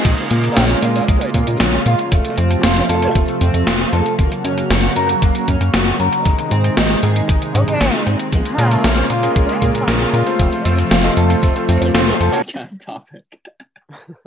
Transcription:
<<
  \new Staff \with { instrumentName = "Electric grand piano" } { \time 4/4 \key bes \minor \tempo 4 = 116 r1 | r1 | r1 | r1 |
r8 <bes des' f' aes' bes'>8. <bes des' f' aes' c''>16 r16 <bes des' f' aes' bes'>8 <bes des' f' aes' bes'>8. <bes des' f' aes' bes'>8. <a c' f' a' c''>16~ | <a c' f' a' c''>8 <a c' f' a' c''>8. <a c' f' a' ees''>16 r16 <a c' f' a' c''>8 <a c' f' a' c''>8. <a c' f' a' c''>8. <bes des' ges' bes' des''>16 | }
  \new Staff \with { instrumentName = "Clean electric guitar" } { \time 4/4 \key bes \minor aes8 bes8 des'8 f'8 aes8 bes8 des'8 f'8 | a8 c'8 f'8 a'8 a8 c'8 f'8 a'8 | bes8 des'8 ges'8 bes'8 bes8 des'8 ges'8 bes'8 | aes8 c'8 ees'8 aes'8 aes8 aes8 aes8 c'8 |
aes8 bes8 des'8 f'8 aes8 bes8 des'8 f'8 | a8 c'8 f'8 a'8 a8 c'8 f'8 a'8 | }
  \new Staff \with { instrumentName = "Analog synth pad" } { \clef bass \time 4/4 \key bes \minor << { f'1~ | f'1 | ges'1 | ees'1 |
f'1~ | f'1 | } \\ { <des aes bes>1 | <c f a>1 | <des ges bes>1 | <c ees aes>1 |
<des aes bes>1 | <c f a>1 | } >> }
  \new Staff \with { instrumentName = "Analog synth bass" } { \clef bass \time 4/4 \key bes \minor bes,,16 r16 bes,16 r16 bes,,16 r16 bes,16 r16 bes,,16 r16 bes,16 bes,16 bes,,16 r16 bes,16 r16 | f,,16 r16 f,16 r16 f,,16 r16 f,16 r16 f,,16 r16 f,16 f,16 f,,16 r16 f,16 r16 | ges,,16 r16 ges,16 r16 ges,,16 r16 ges,16 r16 ges,,16 r16 ges,16 ges,16 ges,,16 r16 ges,16 r16 | aes,,16 r16 aes,16 r16 aes,,16 r16 aes,16 r16 aes,,16 r16 aes,16 aes,16 aes,,16 r16 aes,16 r16 |
bes,,16 r16 bes,16 r16 bes,,16 r16 bes,16 r16 bes,,16 r16 bes,16 bes,16 bes,,16 r16 bes,16 r16 | f,,16 r16 f,16 r16 f,,16 r16 f,16 r16 f,,16 r16 f,16 f,16 f,,16 r16 f,16 r16 | }
  \new DrumStaff \with { instrumentName = "Drums" } \drummode { \time 4/4 <cymc hh bd>16 hh16 hh16 hh16 <hh sn>16 hh16 hh16 hh16 <hh bd>16 hh16 <hh bd>16 hh16 <hh sn>8 hh16 hh16 | <hh bd>16 hh16 hh16 hh16 <hh sn>16 hh16 hh16 hh16 <hh bd>16 hh16 hh16 hh16 <hh sn>8 hh16 hh16 | <hh bd>16 hh16 hh16 hh16 <hh sn>16 hh16 hh16 hh16 <hh bd>16 hh16 <hh bd>16 hh16 <hh sn>8 hh16 hh16 | <hh bd>16 hh16 hh16 hh16 <hh sn>16 hh16 hh16 hh16 <hh bd>16 hh16 hh16 hh16 <hh sn>8 hh16 hh16 |
<hh bd>16 hh16 hh16 hh16 <hh sn>16 hh16 hh16 hh16 <hh bd>16 hh16 <hh bd>16 hh16 <hh sn>8 hh16 hh16 | <hh bd>16 hh16 hh16 hh16 <hh sn>16 hh16 hh16 hh16 <hh bd>16 hh16 hh16 hh16 <hh sn>8 hh16 hh16 | }
>>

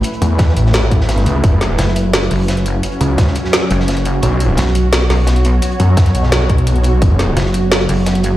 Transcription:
<<
  \new Staff \with { instrumentName = "Synth drone" } { \time 4/4 \key fis \minor \tempo 4 = 172 <a e' b'>1 | <fis cis' fis'>1~ | <fis cis' fis'>1 | <b cis''>1~ |
<b cis''>1 | <fis cis'>1 | }
  \new Staff \with { instrumentName = "Detuned saw bass" } { \clef bass \time 4/4 \key fis \minor r8 e,4 a,,8 a,,4. cis,8 | fis,,4 r2. | r8 cis,4 r2 r8 | b,,4 r2. |
r8 fis,4 b,,2~ b,,8 | fis,,4 r2. | }
  \new Staff \with { instrumentName = "Wobble bass" } { \clef bass \time 4/4 \key fis \minor r1 | r4 fis,,4. fis,,4. | r2 r8 fis,,4. | r4 b,,4. b,,4. |
r1 | r4 fis,,4. fis,,4. | }
  \new DrumStaff \with { instrumentName = "Drums" } \drummode { \time 4/4 hh16 hh16 hh8 <hh bd sn>16 sn16 hh16 sn16 <hh sn>8 <hh bd>16 sn16 <hh sn>16 <hh sn>16 hh8 | <hh bd>8 <hh sn>8 <hh sn>16 sn16 hh8 <hh sn>16 hh16 <hh hho>8 <hh sn>16 hh16 hh8 | hh16 hh16 hh8 <hh bd sn>16 sn16 hh16 sn16 <hh sn>8 hh16 sn16 <hh sn>16 <hh sn>16 hh8 | hh8 hh8 <hh sn>16 sn16 hh8 <hh sn>16 hh16 <hh hho sn>8 <hh sn>16 hh16 hh8 |
hh16 hh16 hh8 <hh bd sn>16 <hh sn>16 hh16 sn16 <hh sn>8 <hh bd>16 hh16 hh16 hh16 hh8 | <hh bd>8 <hh ss sn>8 <hh sn>16 sn16 hh8 <hh sn>16 hh16 <hh hho>8 <hh sn>16 hh16 hh8 | }
>>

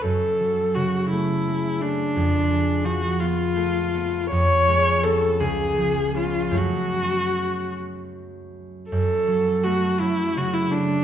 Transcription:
<<
  \new Staff \with { instrumentName = "Viola" } { \time 6/8 \key fis \minor \tempo 4. = 55 a'4 fis'8 e'4 d'8~ | d'4 fis'8 f'4. | cis''4 a'8 gis'4 eis'8 | fis'4. r4. |
a'4 fis'8 e'8 fis'16 e'16 d'8 | }
  \new Staff \with { instrumentName = "Harp" } { \clef bass \time 6/8 \key fis \minor <fis, cis'>8 fis8 cis8 a8 gis8 a8 | f,8 aes8 f8 ces'8 a8 ces'8 | eis,8 gis8 <b cis'>8 cis,8 eis8 <b cis'>8 | <fis, fis a cis'>2. |
fis,8 fis8 a8 fis8 cis8 a8 | }
>>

